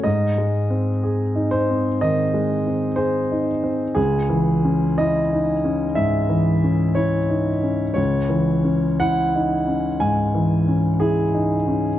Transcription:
\new Staff \with { instrumentName = "Grand piano" } { \time 4/4 \key cis \minor \tempo 4 = 60 << { dis''4. bis'8 dis''4 bis'8 r8 | gis'4 dis''4 e''4 cis''4 | cis''4 fis''4 gis''4 gis'4 | } \\ { \tuplet 3/2 { gis,8 gis8 bis8 gis'8 dis'8 bis8 dis8 gis8 bis8 gis'8 dis'8 bis8 } | \tuplet 3/2 { cis,8 e8 cis'8 e'8 dis'8 cis'8 gis,8 e8 cis'8 e'8 dis'8 cis'8 } | \tuplet 3/2 { cis,8 e8 cis'8 e'8 dis'8 cis'8 gis,8 e8 cis'8 e'8 dis'8 cis'8 } | } >> }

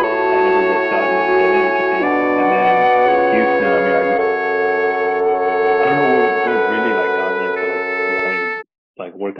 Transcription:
<<
  \new Staff \with { instrumentName = "Flute" } { \time 4/4 \key fis \minor \tempo 4 = 54 a''4 gis''4 fis''4. eis''8 | fis''2. a'4 | }
  \new Staff \with { instrumentName = "Oboe" } { \time 4/4 \key fis \minor cis''2 d''4 cis''4 | cis''4 cis''4 b'4 a'4 | }
  \new Staff \with { instrumentName = "French horn" } { \time 4/4 \key fis \minor fis'2 d'8 b'4. | a'2.~ a'8 r8 | }
  \new Staff \with { instrumentName = "Clarinet" } { \time 4/4 \key fis \minor fis'2 fis'4 eis'8 gis'8 | a'2.~ a'8 r8 | }
  \new Staff \with { instrumentName = "Bassoon" } { \clef bass \time 4/4 \key fis \minor a,2 b,4 cis4 | fis,2.~ fis,8 r8 | }
>>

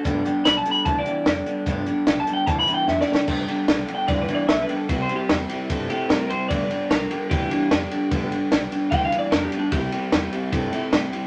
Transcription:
<<
  \new Staff \with { instrumentName = "Clean electric guitar" } { \time 4/4 \key g \major \tempo 4 = 149 fis''8 r8 \tuplet 3/2 { b''8 a''8 b''8 a''8 d''4~ } d''4~ | d''8 r8 \tuplet 3/2 { r8 a''8 g''8 a''8 b''8 g''8 e''8 d''4 } | r4 \tuplet 3/2 { r4 g''8 d''8 b'8 d''8 e''8 b'8 a'8 } | \tuplet 3/2 { b'8 c''8 g'8 } r4. g'8 bes'8 c''8 |
d''4 bes'4 g'2~ | g'4 r4 \tuplet 3/2 { g''8 f''8 d''8 bes'8 g'8 d'8 } | g'2 r2 | }
  \new Staff \with { instrumentName = "Steel-string acoustic guitar" } { \time 4/4 \key g \major <g, d g b d' g'>8 <g b d' g'>8 <g d' g'>8 <g b d' g'>8 <g, d g b d' g'>8 <g b d' g'>8 <g b d' g'>8 <g b d' g'>8 | <g, d g b d' g'>8 <g b d' g'>8 <g b d' g'>8 <g b d' g'>8 <g, d g b d' g'>8 <g b d' g'>8 <g b d' g'>8 <g b d' g'>8 | <g, d g b d' g'>8 <g b d' g'>8 <g b d' g'>8 <g b d' g'>8 <g, d g b d' g'>8 <g b d' g'>8 <g b d' g'>8 <g b d' g'>8 | <c g c' e' g'>8 <c' e' g'>8 <g c' e' g'>8 <c' e' g'>8 <c g c' e' g'>8 <c' e' g'>8 <g c' e' g'>8 <c' e' g'>8 |
<g, d g b d' g'>8 <g b d' g'>8 <g b d' g'>8 <g b d' g'>8 <g, d g b d' g'>8 <g b d' g'>8 <g b d' g'>8 <g b d' g'>8 | <g, d g b d' g'>8 <g b d' g'>8 <g b d' g'>8 <g b d' g'>8 <g, d g b d' g'>8 <g b d' g'>8 <g b d' g'>8 <g b d' g'>8 | <c g c' e' g'>8 <c' e' g'>8 <g c' e' g'>8 <c' e' g'>8 <c g c' e' g'>8 <c' e' g'>8 <g c' e' g'>8 <c' e' g'>8 | }
  \new Staff \with { instrumentName = "Clean electric guitar" } { \clef bass \time 4/4 \key g \major <g, d>8 <g, d>8 <g, d>8 <g, d>8 <g, e>8 <g, e>8 <g, d>8 <g, d>8 | <g, d>8 <g, d>8 <g, d>8 <g, d>8 <g, e>8 <g, e>8 <g, d>8 <g, d>8 | <g, d>8 <g, d>8 <g, d>8 <g, d>8 <g, e>8 <g, e>8 <g, d>8 <g, d>8 | <c g>8 <c g>8 <c g>8 <c g>8 <c a>8 <c a>8 <c g>8 <c g>8 |
<g, d>8 <g, d>8 <g, d>8 <g, d>8 <g, e>8 <g, e>8 <g, d>8 <g, d>8 | <g, d>8 <g, d>8 <g, d>8 <g, d>8 <g, e>8 <g, e>8 <g, d>8 <g, d>8 | <c g>8 <c g>8 <c g>8 <c g>8 <c a>8 <c a>8 <c g>8 <c g>8 | }
  \new Staff \with { instrumentName = "Upright bass" } { \clef bass \time 4/4 \key g \major g,,8 r8 b,,8 r8 d,8 r8 f,8 r8 | g,,8 r8 b,,8 r8 d,8 r8 f,8 r8 | g,,8 r8 b,,8 r8 d,8 r8 b,,8 r8 | c,8 r8 e,8 r8 g,8 r8 a,8 r8 |
g,,8 r8 b,,8 r8 d,8 r8 f,8 r8 | g,,8 r8 b,,8 r8 d,8 r8 f,8 r8 | c,8 r8 e,8 r8 g,8 r8 a,8 r8 | }
  \new DrumStaff \with { instrumentName = "Drums" } \drummode { \time 4/4 <hh bd>8 hh8 <hh sn>8 hh8 <hh bd>8 hh8 <hh sn>8 hh8 | <hh bd>8 hh8 <hh sn>8 hh8 <hh bd>8 hh8 \tuplet 3/2 { sn8 sn8 sn8 } | <cymc bd>8 cymr8 <cymr sn>8 cymr8 <bd cymr>8 cymr8 <cymr sn>8 cymr8 | <bd cymr>8 cymr8 <cymr sn>8 cymr8 <bd cymr>8 cymr8 <cymr sn>8 cymr8 |
<bd cymr>8 cymr8 <cymr sn>8 cymr8 <bd cymr>8 cymr8 <cymr sn>8 cymr8 | <bd cymr>8 cymr8 <cymr sn>8 cymr8 <bd cymr>8 cymr8 <cymr sn>8 cymr8 | <bd cymr>8 cymr8 <cymr sn>8 cymr8 <bd cymr>8 cymr8 <cymr sn>8 cymr8 | }
>>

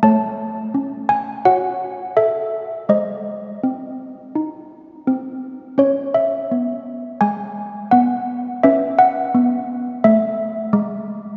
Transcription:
<<
  \new Staff \with { instrumentName = "Handbells" } { \time 4/4 \key cis \minor \tempo 4 = 84 << { a''4. gis''8 fis''4 e''4 | dis''2.~ dis''8 r8 | cis''8 e''4. gis''4 fis''4 | e''8 fis''4. e''2 | } \\ { cis''2 cis''2 | bis'1 | r1 | b'1 | } >> }
  \new Staff \with { instrumentName = "Handbells" } { \time 4/4 \key cis \minor a4 cis'4 fis'4 a'4 | gis4 bis4 dis'4 bis4 | cis'4 b4 gis4 b4 | cis'4 b4 a4 gis4 | }
>>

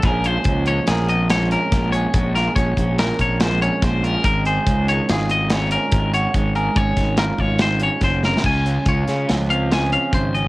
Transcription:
<<
  \new Staff \with { instrumentName = "Clean electric guitar" } { \time 5/4 \key des \major \tempo 4 = 143 bes'8 c''4 des''8 aes'8 ees''8 des''8 bes'4 des''8~ | des''8 bes'8 des''4 bes'8 des''8 c''8 des''8 c''8 bes'8 | bes'8 c''4 des''8 aes'8 ees''8 des''8 bes'4 des''8~ | des''8 bes'8 des''4 bes'8 des''8 c''8 des''8 c''8 bes'8 |
aes''4 des''4 r8 f''8 aes''8 f''8 c''8 ees''8 | }
  \new Staff \with { instrumentName = "Clean electric guitar" } { \time 5/4 \key des \major << { <f aes des' aes'>8 f'16 aes'16 des'4 bes'4 aes8 des'8 aes8 aes'8 | aes8 f'16 aes'16 des'4 bes'4 aes8 des'8 aes8 f'16 aes'16 | aes8 aes'8 des'4 f'4 aes8 des'8 aes8 ges'8 | aes8 aes'8 des'4 f'4 aes8 des'4. |
r8 des'8 f'8 des'4 c'8 f'16 aes'16 des'4 des'8 | } \\ { bes,4. f4 f,4. bes,4 | bes,4. f4 f,4. bes,4 | aes,4. ees4 aes,4. aes,4 | aes,4. ees4 aes,4. bes,8 c8 |
des2 f2 des4 | } >> }
  \new Staff \with { instrumentName = "Fingered electric bass" } { \clef bass \time 5/4 \key des \major bes,,4 des,4 bes,,2 bes,,4 | bes,,4 bes,,8 bes,,4 bes,,4. bes,,4 | aes,,4 des,4 aes,,2 aes,,4 | aes,,4 aes,,8 aes,,4 aes,,4. ges,,4 |
des,4 des,8 des8 des,2 aes,,4 | }
  \new DrumStaff \with { instrumentName = "Drums" } \drummode { \time 5/4 <hh bd>8 hh8 <hh bd>8 hh8 <hh sn>8 hh8 <hh sn>8 hh8 <hh bd sn>8 hh8 | <hh bd>8 <hh sn>8 <hh bd>8 <hh bd>8 <hh sn>8 <hh bd>8 <hh sn>8 hh8 <hh bd sn>8 hh8 | <hh bd>8 hh8 <hh bd>8 hh8 <hh sn>8 hh8 <hh sn>8 hh8 <hh bd>8 hh8 | <hh bd>8 hh8 <hh bd>8 <hh bd sn>8 <hh sn>8 <hh bd>8 <hh sn>8 hh8 \tuplet 3/2 { <hh bd sn>16 r16 r16 sn16 r16 sn16 } |
<cymc bd>8 hh8 <hh bd>8 <hh sn>8 <hh sn>8 hh8 <hh sn>8 hh8 <hh bd>8 hh8 | }
>>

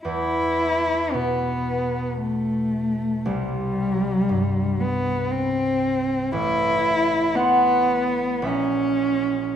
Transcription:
<<
  \new Staff \with { instrumentName = "Cello" } { \time 3/4 \key e \minor \tempo 4 = 57 e'4 b4 a4 | g4. b8 c'4 | e'4 b4 cis'4 | }
  \new Staff \with { instrumentName = "Harp" } { \clef bass \time 3/4 \key e \minor e,4 b,2 | c,4 g,2 | a,,4 <fis'' c'''>4 <ais,, e'' ais''>4 | }
>>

